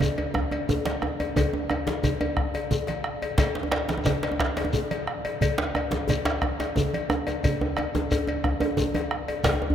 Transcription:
0.00 bombo rim, cowbell, djembe tone, low conga, djembe bass, shekere
0.18 cowbell, djembe tone
0.34 bombo rim, bombo low, djembe tone, high conga
0.51 cowbell, djembe tone
0.69 djembe tone, low conga, djembe bass, shekere
0.85 cowbell, djembe slap, high conga
1.02 bombo rim, djembe tone
1.20 cowbell, djembe tone
1.36 bombo low, cowbell, djembe tone, high conga, low conga, djembe bass, shekere
1.53 djembe tone
1.70 bombo rim, cowbell, djembe tone
1.87 djembe slap, djembe tone, high conga, shekere
2.03 bombo rim, cowbell, djembe tone, low conga, djembe bass, shekere
2.21 cowbell, djembe tone
2.37 bombo rim, bombo low, high conga
2.54 cowbell, djembe tone
2.71 low conga, djembe bass, shekere
2.87 cowbell, djembe slap, high conga
3.04 bombo rim
3.22 cowbell, djembe tone
3.38 bombo low, cowbell, djembe slap, high conga, djembe bass, low conga, shekere
3.55 djembe slap
3.63 djembe tone
3.72 bombo rim, cowbell, djembe slap
3.88 djembe slap, djembe tone, high conga, shekere
3.98 djembe tone
4.05 cowbell, djembe slap, djembe bass, low conga, shekere
4.23 cowbell, djembe slap
4.32 djembe tone
4.40 bombo rim, bombo low, djembe slap, high conga
4.57 cowbell, djembe slap, djembe tone
4.65 djembe tone
4.73 low conga, djembe bass, shekere
4.91 cowbell, djembe slap, high conga
5.07 bombo rim
5.25 cowbell, djembe tone
5.41 bombo rim, bombo low, cowbell, high conga, low conga, djembe bass, shekere
5.58 bombo rim, djembe slap
5.75 bombo rim, cowbell, djembe tone
5.91 djembe slap, djembe tone, high conga, shekere
6.08 cowbell, djembe tone, djembe bass, low conga, shekere
6.25 cowbell, djembe slap, shekere
6.42 bombo rim, bombo low, djembe slap, djembe tone, high conga
6.60 bombo rim, cowbell, djembe slap, djembe tone, shekere
6.76 djembe tone, low conga, djembe bass, shekere
6.93 bombo rim, cowbell, high conga, djembe bass
7.10 bombo rim, djembe slap, djembe tone, shekere
7.27 cowbell, djembe slap, djembe tone, shekere
7.43 bombo low, cowbell, djembe tone, high conga, djembe bass, low conga, shekere
7.61 djembe tone
7.77 bombo rim, cowbell, djembe tone
7.95 djembe slap, djembe tone, high conga, shekere
8.11 bombo rim, cowbell, djembe tone, djembe bass, shekere
8.27 cowbell, djembe tone
8.44 bombo rim, bombo low, high conga, djembe tone
8.60 cowbell, djembe tone
8.62 djembe tone
8.77 djembe tone, low conga, djembe bass, shekere
8.94 cowbell, djembe slap, high conga, djembe tone
9.11 bombo rim
9.28 cowbell, djembe tone
9.44 bombo low, cowbell, djembe slap, high conga, low conga, djembe bass, shekere
9.53 djembe tone
9.62 djembe tone
9.70 djembe bass

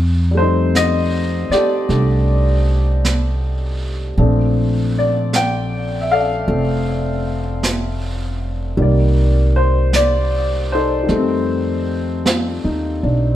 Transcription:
Already playing: F2
0.31 G3 A3
0.37 C4 C5
0.42 D#4
0.75 D#5, brush sweep, snare, hi-hat pedal
1.50 G4 A4 D5, muted upright bass stroke, snare
1.89 C2 A3 D4, brush sweep, snare
3.05 brush sweep, snare, hi-hat pedal
4.18 A#1 F3 A3 C4 D4, brush sweep
4.99 D5
5.33 G5, brush sweep, snare, hi-hat pedal
6.01 E5
6.11 A4 D5 F5
6.48 F1 A3 C4, brush sweep
7.63 brush sweep, snare, hi-hat pedal
8.77 C2 D#3 G3 A#3, brush sweep
8.82 D5
9.56 C5
9.93 D5, brush sweep, snare, hi-hat pedal
10.72 D#4 A4 C5
11.03 D#3 G3
11.08 F2 A3, brush sweep, snare
11.15 C4
12.26 F4, brush sweep, snare, hi-hat pedal
12.64 D#2 D#4
13.03 B1 D4

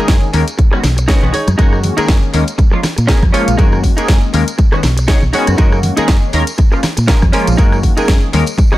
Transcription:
Already playing: D#3 G#3 A#3 C#4 D#4 G#4
0.00 A#4
0.08 F#2, kick, snare, closed hi-hat
0.23 tambourine
0.33 D#2 D#3 G#3 A#3 C#4 A#4, muted clean electric guitar stroke, open hi-hat
0.48 closed hi-hat, tambourine
0.58 muted clean electric guitar stroke, kick, closed hi-hat, tambourine, high conga
0.71 D#3 G#3 B3 C#4 F#4, muted clean electric guitar stroke, muted fingered electric bass stroke, cross-stick, tambourine
0.83 B1, muted clean electric guitar stroke, snare, open hi-hat, low conga
0.97 muted clean electric guitar stroke, closed hi-hat, tambourine
1.08 D#3 G#3 B3 C#4 D#4 F#4 G#4 C#5, kick, snare, closed hi-hat
1.22 B1 D#3 G#3 B3 C#4 F#4, tambourine, low conga
1.33 D#4 G#4 C#5, muted fingered electric bass stroke, open hi-hat
1.47 F#2, cross-stick, closed hi-hat, tambourine, high conga
1.58 F#2 D#3 G#3 A#3 C#4 D#4 F#4 G#4 A#4, kick, closed hi-hat, tambourine
1.73 cross-stick, tambourine
1.84 open hi-hat, low conga
1.97 D#3 G#3 A#3 C#4 D#4 G#4 A#4, muted fingered electric bass stroke, closed hi-hat, tambourine
2.08 F#2, kick, snare, closed hi-hat
2.23 tambourine
2.33 D#2 D#3 G#3 A#3 C#4 A#4, muted clean electric guitar stroke, open hi-hat
2.47 closed hi-hat, tambourine
2.58 muted clean electric guitar stroke, kick, closed hi-hat, tambourine, high conga
2.71 F3 G#3 A#3 C#4 F4, muted clean electric guitar stroke, tambourine
2.83 muted clean electric guitar stroke, cross-stick, snare, open hi-hat, low conga
2.96 A#2, muted clean electric guitar stroke, closed hi-hat, tambourine
3.07 F3 G#3 A#3 C#4 G#4 A#4, kick, snare, closed hi-hat
3.22 F2, kick, cross-stick, tambourine, low conga
3.32 F3 G#3 A#3 C#4 F4 G#4 C#5, muted fingered electric bass stroke, open hi-hat
3.48 A#1, closed hi-hat, tambourine
3.57 F#2 D#3 G#3 A#3 C#4 D#4 F#4 G#4 A#4, kick, closed hi-hat, tambourine
3.72 cross-stick, tambourine
3.83 kick, open hi-hat, low conga
3.97 D#3 G#3 A#3 C#4 D#4 G#4 A#4, muted fingered electric bass stroke, closed hi-hat, tambourine
4.08 F#2, kick, snare, closed hi-hat, tambourine
4.22 tambourine
4.33 D#2 D#3 G#3 A#3 C#4 A#4, muted clean electric guitar stroke, open hi-hat
4.48 closed hi-hat, tambourine
4.58 muted clean electric guitar stroke, kick, closed hi-hat, tambourine, high conga
4.72 D#3 G#3 B3 C#4 F#4, muted clean electric guitar stroke, muted fingered electric bass stroke, cross-stick, tambourine
4.83 B1, muted clean electric guitar stroke, snare, open hi-hat, low conga
4.97 muted clean electric guitar stroke, closed hi-hat, tambourine
5.08 D#3 G#3 B3 C#4 D#4 G#4 C#5, kick, snare, closed hi-hat
5.22 B1, tambourine, low conga
5.33 D#3 G#3 B3 C#4 D#4 F#4 G#4 C#5, muted fingered electric bass stroke, open hi-hat
5.47 F#2, cross-stick, closed hi-hat, tambourine
5.58 F#2 D#3 G#3 A#3 C#4 D#4 F#4 G#4 A#4, kick, closed hi-hat, tambourine
5.72 cross-stick, tambourine
5.83 open hi-hat, low conga
5.97 D#3 G#3 A#3 C#4 D#4 G#4 A#4, muted fingered electric bass stroke, closed hi-hat, tambourine
6.08 F#2, kick, snare, closed hi-hat, tambourine
6.22 tambourine
6.33 D#2 D#3 G#3 A#3 C#4 A#4, muted clean electric guitar stroke, open hi-hat
6.47 closed hi-hat, tambourine
6.58 muted clean electric guitar stroke, kick, closed hi-hat, tambourine, high conga
6.72 F3 G#3 A#3 C#4 F4, muted clean electric guitar stroke, tambourine
6.83 muted clean electric guitar stroke, cross-stick, snare, open hi-hat, low conga
6.97 A#2, muted clean electric guitar stroke, closed hi-hat, tambourine
7.07 F3 G#3 A#3 C#4 G#4 A#4, kick, snare, closed hi-hat
7.22 F2, kick, cross-stick, tambourine, low conga
7.32 F3 G#3 A#3 C#4 F4 G#4 A#4, muted fingered electric bass stroke, open hi-hat
7.47 A#1, closed hi-hat, tambourine
7.57 F#2 D#3 G#3 A#3 C#4 D#4 F#4 G#4 A#4, kick, closed hi-hat
7.72 cross-stick, tambourine
7.83 kick, open hi-hat, low conga
7.97 D#3 G#3 A#3 C#4 D#4 G#4 A#4, muted fingered electric bass stroke, closed hi-hat, tambourine
8.08 F#2, kick, snare, closed hi-hat
8.22 tambourine
8.32 D#2 D#3 G#3 A#3 C#4 A#4, muted clean electric guitar stroke, open hi-hat, high conga
8.46 closed hi-hat, tambourine
8.58 muted clean electric guitar stroke, kick, closed hi-hat, tambourine, high conga
8.72 D#3 G#3 B3 C#4 F#4, muted clean electric guitar stroke, muted fingered electric bass stroke, cross-stick, tambourine

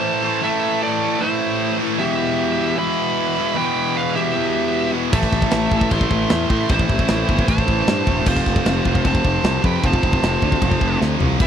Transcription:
Already playing: A2 E3 A3 C5 A5
0.22 A2 E3 A3
0.42 A2 E3 A3 A4 E5
0.83 A4 D5
1.02 A2 E3 A3
1.20 A2 E3 A3 E4 C5
1.79 A2 E3 A3
1.98 E2 B2 E3 G4 E5
2.58 E2 B2 E3
2.77 E2 B2 E3 E5 B5
3.36 E2 B2 E3
3.54 E2 B2 B4 G5
3.59 E3
3.97 B4 F5
4.15 E2 B2 E3 G4 E5
4.34 E2 B2 E3
4.92 E2 B2 E3
5.11 A1 A2 E3 A4 E5, kick, crash, china
5.15 A3
5.23 kick
5.32 A1, kick
5.42 kick
5.51 A1, snare, china
5.71 A1 E3 A3, kick
5.76 A2
5.81 kick
5.91 A1 A2 E3 A3 E5 C6, kick, china
6.01 kick
6.11 A1, kick
6.29 E2, snare, china
6.49 A2 E3 A3, kick
6.69 A1 A2 E3 A3 C5, kick, china
6.73 E4
6.79 kick
6.89 A1, kick
6.99 kick
7.08 A1, snare, china
7.28 G1 A2 E3 A3, kick
7.39 kick
7.47 A1 A2 E3 A3 C5 A5, kick, china
7.58 kick
7.68 A1, kick
7.87 G2, snare, china
8.06 E1 A2 E3 A3, kick
8.25 F1 F2 C3 F4 C5, kick, china, crash
8.29 F3
8.37 kick
8.46 F1, kick
8.56 kick
8.66 F1, snare, china
8.85 F1 C3 F3, kick
8.89 F2
8.95 kick
9.04 F1 F2 C3 F3 C5 A5, kick, china
9.15 kick
9.25 F1, kick
9.44 C2, snare, china
9.62 F2 C3 F3 B4 G5, kick
9.81 F1 F2 C3 F3 C5, kick, china
9.87 A5
9.93 kick
10.03 F1, kick
10.13 kick
10.23 F1, snare, china
10.42 D2 F2 C3 F3, kick
10.52 kick
10.61 F1 F2 C3 F3, kick, china
10.71 kick
10.81 F1, kick
11.01 D2, snare
11.19 C2 F2 C3 F3, floor tom
11.39 E1 E2 B2 E3 E5, kick, crash

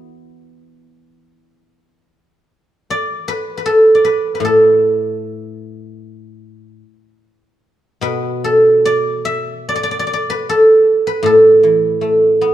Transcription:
Already playing: E3 B3 E4 F#4 A4
2.90 D5
3.28 B4
3.57 B4
3.66 A4
3.95 D5
4.05 B4
4.35 B4
4.40 A2
4.45 A4
8.01 B2 B4
8.44 A4
8.85 D5
9.25 E5
9.69 D5
9.76 D5
9.83 D5
9.91 D5
9.99 D5
10.07 D5
10.13 D5
10.30 B4
10.49 A4
11.07 B4
11.23 A2 A4
11.63 E3
12.01 A3
12.41 B3

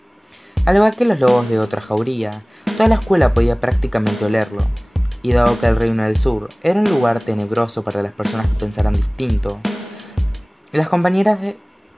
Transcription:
0.57 kick, closed hi-hat
0.92 closed hi-hat
1.28 snare, closed hi-hat
1.63 closed hi-hat
1.82 closed hi-hat
1.97 closed hi-hat
2.32 closed hi-hat
2.67 snare, closed hi-hat
2.86 kick
3.02 closed hi-hat
3.21 kick
3.36 kick, closed hi-hat
3.72 kick, closed hi-hat
4.07 snare, closed hi-hat
4.42 closed hi-hat
4.60 kick, closed hi-hat
4.77 closed hi-hat
4.96 kick
5.12 closed hi-hat
5.31 kick
5.46 snare, closed hi-hat
5.65 kick
5.81 closed hi-hat
6.15 kick, closed hi-hat
6.51 closed hi-hat
6.86 snare, closed hi-hat
7.21 closed hi-hat
7.40 closed hi-hat
7.55 closed hi-hat
7.91 closed hi-hat
8.25 snare, closed hi-hat
8.44 kick
8.60 closed hi-hat
8.79 kick
8.94 kick, closed hi-hat
9.30 kick, closed hi-hat
9.49 closed hi-hat
9.65 snare, closed hi-hat
10.00 closed hi-hat
10.18 kick, closed hi-hat
10.35 closed hi-hat

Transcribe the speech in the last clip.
Al igual que los lobos de otra jauría, toda la escuela podía prácticamente olerlo, y dado que el Reino del Sur era un lugar tenebroso para las personas que pensaran distinto, las compañeras de